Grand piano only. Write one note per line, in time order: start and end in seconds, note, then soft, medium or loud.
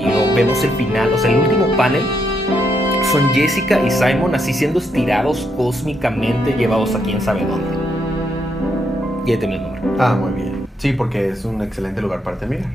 0.03 1.16 G3 medium
0.03 1.16 C4 medium
0.03 1.17 E4 medium
0.03 1.18 F4 medium
0.07 1.18 A4 medium
1.25 2.38 G3 medium
1.25 2.39 C4 medium
1.25 2.39 E4 medium
1.25 2.40 F4 medium
1.29 1.34 G4 medium
1.36 2.44 A4 medium
2.48 3.61 G3 medium
2.48 3.62 C4 medium
2.48 3.62 E4 medium
2.48 3.62 F4 medium
2.52 2.57 A4 medium
2.59 3.66 C5 medium
3.71 4.83 G3 medium
3.71 4.84 C4 medium
3.71 4.85 E4 medium
3.71 4.85 F4 medium
3.75 4.86 C5 medium
4.93 6.06 G3 medium
4.93 6.06 B3 medium
4.93 6.07 C4 medium
4.93 6.07 D4 medium
4.97 6.08 E4 medium
6.15 7.29 C3 soft
6.15 7.28 G3 medium
6.15 7.29 B3 soft
6.15 7.30 D4 soft
6.19 7.30 E4 medium
7.38 8.51 G3 medium
7.38 8.51 B3 medium
7.38 8.52 C4 medium
7.38 8.52 D4 medium
7.42 8.53 G4 medium
8.60 9.73 G3 medium
8.60 9.74 B3 medium
8.60 9.74 C4 medium
8.60 9.75 D4 medium
8.65 8.69 D#4 medium
8.71 9.79 E4 medium
9.03 9.40 C6 medium
9.44 9.81 E5 medium
9.83 10.65 G3 medium
9.83 10.65 B3 medium
9.83 10.65 C4 medium
9.83 10.65 D4 medium
9.87 10.65 G4 medium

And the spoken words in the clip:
Y luego vemos el final, o sea, el último panel son Jessica y Simon así siendo estirados cósmicamente, llevados a quién sabe dónde. Y ahí tenía el nombre. Ah, muy bien. Sí, porque es un excelente lugar para terminar.